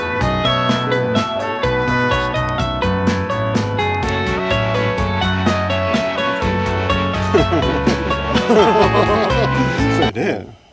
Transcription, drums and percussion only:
0.21 kick, snare, closed hi-hat
0.45 kick, closed hi-hat
0.69 snare, closed hi-hat
0.93 closed hi-hat
1.16 snare, closed hi-hat
1.40 closed hi-hat
1.64 kick, closed hi-hat
1.88 kick, closed hi-hat
2.12 kick, closed hi-hat
2.35 kick, closed hi-hat
2.59 kick, closed hi-hat
2.83 kick, closed hi-hat
3.07 snare, closed hi-hat
3.31 closed hi-hat
3.55 snare, closed hi-hat
3.79 snare, closed hi-hat
4.03 kick, closed hi-hat
4.27 kick, snare, closed hi-hat
4.50 kick, closed hi-hat
4.74 snare, closed hi-hat
4.98 kick, closed hi-hat
5.22 kick, snare, closed hi-hat
5.46 snare, closed hi-hat
5.70 closed hi-hat
5.94 snare, closed hi-hat
6.18 snare, closed hi-hat
6.42 kick, closed hi-hat
6.66 kick, closed hi-hat
6.90 kick, closed hi-hat
7.14 kick, snare, closed hi-hat
7.38 kick, closed hi-hat
7.62 kick, closed hi-hat
7.87 snare, closed hi-hat
8.10 closed hi-hat
8.34 snare, closed hi-hat
8.58 closed hi-hat
8.82 kick, closed hi-hat
9.06 kick, closed hi-hat
9.30 kick, closed hi-hat
9.55 closed hi-hat
9.78 kick, closed hi-hat
10.02 kick, closed hi-hat

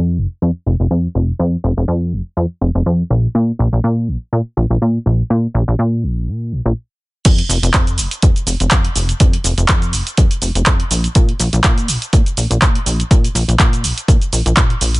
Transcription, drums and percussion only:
7.25 kick, closed hi-hat, crash, shaker
7.38 closed hi-hat
7.50 open hi-hat, shaker
7.63 closed hi-hat, shaker
7.74 kick, clap, closed hi-hat, shaker
7.87 closed hi-hat, shaker
7.98 open hi-hat, shaker
8.11 closed hi-hat, shaker
8.22 kick, closed hi-hat, shaker
8.36 closed hi-hat, shaker
8.47 open hi-hat, shaker
8.60 closed hi-hat, shaker
8.71 kick, clap, closed hi-hat, shaker
8.85 closed hi-hat
8.96 open hi-hat, shaker
9.09 closed hi-hat, shaker
9.20 kick, closed hi-hat, shaker
9.33 closed hi-hat
9.44 open hi-hat, shaker
9.58 closed hi-hat, shaker
9.68 kick, clap, closed hi-hat, shaker
9.82 closed hi-hat, shaker
9.93 open hi-hat, shaker
10.07 closed hi-hat, shaker
10.17 kick, closed hi-hat, shaker
10.31 closed hi-hat, shaker
10.42 open hi-hat, shaker
10.55 closed hi-hat, shaker
10.66 kick, clap, closed hi-hat, shaker
10.80 closed hi-hat
10.91 open hi-hat, shaker
11.04 closed hi-hat, shaker
11.15 kick, closed hi-hat, shaker
11.29 closed hi-hat
11.40 open hi-hat, shaker
11.53 closed hi-hat, shaker
11.64 kick, clap, closed hi-hat, shaker
11.78 closed hi-hat, shaker
11.88 open hi-hat, shaker
12.02 closed hi-hat, shaker
12.13 kick, closed hi-hat, shaker
12.26 closed hi-hat, shaker
12.37 open hi-hat, shaker
12.51 closed hi-hat, shaker
12.62 kick, clap, closed hi-hat, shaker
12.75 closed hi-hat
12.86 open hi-hat, shaker
13.00 closed hi-hat, shaker
13.11 kick, closed hi-hat, shaker
13.24 closed hi-hat, shaker
13.35 open hi-hat, shaker
13.49 closed hi-hat, shaker
13.59 kick, clap, closed hi-hat, shaker
13.73 closed hi-hat, shaker
13.84 open hi-hat, shaker
13.98 closed hi-hat, shaker
14.08 kick, closed hi-hat, shaker
14.22 closed hi-hat, shaker
14.33 open hi-hat, shaker
14.46 closed hi-hat, shaker
14.57 kick, clap, closed hi-hat, shaker
14.70 closed hi-hat
14.81 open hi-hat, shaker
14.94 closed hi-hat, shaker

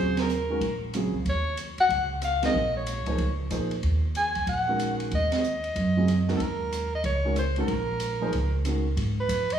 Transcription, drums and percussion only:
0.17 snare, ride
0.29 hi-hat pedal
0.61 ride
0.94 cross-stick, hi-hat pedal, ride
1.26 ride
1.57 hi-hat pedal, ride
1.78 ride
1.90 ride
2.22 cross-stick, hi-hat pedal, ride
2.43 snare, ride
2.87 hi-hat pedal, ride
3.06 kick, ride
3.18 ride
3.51 cross-stick, hi-hat pedal, ride
3.71 ride
3.83 ride
4.15 hi-hat pedal, ride
4.35 ride
4.47 ride
4.79 cross-stick, hi-hat pedal, ride
5.00 ride
5.11 ride
5.32 snare, ride
5.44 hi-hat pedal
5.64 ride
5.76 ride
6.08 cross-stick, hi-hat pedal, ride
6.28 snare
6.40 ride
6.72 hi-hat pedal, ride
7.04 ride
7.36 cross-stick, hi-hat pedal, ride
7.56 ride
7.68 ride
8.00 hi-hat pedal, ride
8.33 ride
8.65 cross-stick, hi-hat pedal, ride
8.97 ride
9.29 hi-hat pedal, ride
9.50 ride

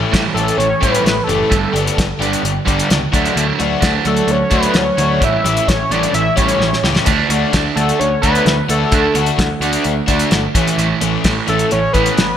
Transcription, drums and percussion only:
0.13 kick, snare, closed hi-hat
0.37 closed hi-hat
0.48 closed hi-hat
0.60 closed hi-hat
0.83 kick, closed hi-hat
0.95 closed hi-hat
1.06 snare, closed hi-hat
1.29 closed hi-hat
1.52 kick, closed hi-hat
1.76 closed hi-hat
1.87 closed hi-hat
1.98 kick, snare, closed hi-hat
2.22 closed hi-hat
2.33 closed hi-hat
2.45 closed hi-hat
2.67 kick, closed hi-hat
2.79 closed hi-hat
2.90 snare, closed hi-hat
3.13 kick, closed hi-hat
3.25 closed hi-hat
3.37 closed hi-hat
3.60 closed hi-hat
3.82 kick, snare, closed hi-hat
4.05 closed hi-hat
4.17 closed hi-hat
4.28 closed hi-hat
4.51 kick, closed hi-hat
4.63 closed hi-hat
4.74 snare, closed hi-hat
4.98 closed hi-hat
5.22 kick, closed hi-hat
5.46 closed hi-hat
5.57 closed hi-hat
5.68 kick, snare, closed hi-hat
5.92 closed hi-hat
6.03 closed hi-hat
6.14 closed hi-hat
6.37 kick, closed hi-hat
6.48 closed hi-hat
6.61 snare
6.73 snare
6.84 snare
6.96 snare
7.06 kick, closed hi-hat, crash
7.30 closed hi-hat
7.53 kick, snare, closed hi-hat
7.77 closed hi-hat
7.89 closed hi-hat
8.01 closed hi-hat
8.23 kick, closed hi-hat
8.35 closed hi-hat
8.46 snare, closed hi-hat
8.69 closed hi-hat
8.92 kick, closed hi-hat
9.15 closed hi-hat
9.26 closed hi-hat
9.39 kick, snare, closed hi-hat
9.62 closed hi-hat
9.73 closed hi-hat
9.84 closed hi-hat
10.08 kick, closed hi-hat
10.19 closed hi-hat
10.31 snare, closed hi-hat
10.55 kick, closed hi-hat
10.67 closed hi-hat
10.79 closed hi-hat
11.01 closed hi-hat
11.24 kick, snare, closed hi-hat
11.48 closed hi-hat
11.59 closed hi-hat
11.71 closed hi-hat
11.94 kick, closed hi-hat
12.06 closed hi-hat
12.18 snare, closed hi-hat

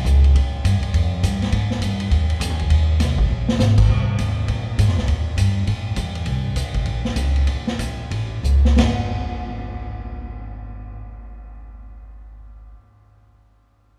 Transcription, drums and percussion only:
0.05 kick, hi-hat pedal
0.24 ride
0.35 kick, ride
0.65 kick, hi-hat pedal, ride
0.83 ride
0.94 kick, ride
1.23 kick, hi-hat pedal, ride
1.42 snare, ride
1.52 kick, ride
1.71 snare
1.82 kick, hi-hat pedal, ride
2.00 ride
2.11 kick, ride
2.30 ride
2.41 kick, hi-hat pedal, ride
2.59 ride
2.70 kick, ride
3.00 kick, snare, hi-hat pedal, ride
3.18 kick
3.49 snare
3.59 snare, hi-hat pedal
3.78 kick, crash
3.89 kick
4.18 kick, hi-hat pedal, ride
4.48 kick, ride
4.78 kick, hi-hat pedal, ride
4.88 snare
4.98 snare
5.08 kick, ride
5.38 kick, hi-hat pedal, ride
5.67 kick, ride
5.96 kick, hi-hat pedal, ride
6.15 ride
6.26 kick, ride
6.56 kick, hi-hat pedal, ride
6.74 kick, ride
6.86 kick, ride
7.05 snare
7.16 kick, hi-hat pedal, ride
7.36 ride
7.47 kick, ride
7.67 snare
7.79 kick, hi-hat pedal, ride
8.11 kick, ride
8.44 hi-hat pedal
8.65 snare
8.78 snare, floor tom, ride bell

